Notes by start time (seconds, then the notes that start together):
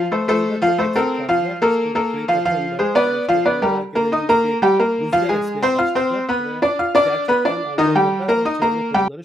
0.12 A3 A4 C5
0.28 A3 A4 C5
0.62 F3 F4 F5
0.78 A3 A4 C5
0.96 C4 A4 A#4
1.28 F3 F4 F5
1.62 A#3 A4 A#4
1.95 A#3 A4 A#4
2.28 F3 F4 F5
2.45 F3 F4 F5
2.79 G#3 G#4 C5
2.95 B3 B4 D5
3.28 F3 F4 F5
3.45 B3 B4 D5
3.62 G3 G4 A#4
3.95 A#3 A#4 A#5
4.12 D#4 D#5 D#6
4.29 A#3 A#4 A#5
4.62 G3 G4 G5
4.79 A#3 A#4 A#5
5.12 F3 F4 F5
5.29 G#3 G#4 G#5
5.63 C4 C5 C6
5.78 F4 F5 F6
5.95 C4 C5 C6
6.29 B3 B4 B5
6.62 D4 D5 D6
6.79 F4 F5 F6
6.95 D4 D5 D6
7.28 B3 B4 B5
7.45 D4 D5 D6
7.78 D#3 D#4 D#5
7.95 G3 G4 G5
8.28 A#3 A#4 A#5
8.45 D#4 D#5 D#6
8.62 A#3 A#4 A#5
8.94 G3 G4 G5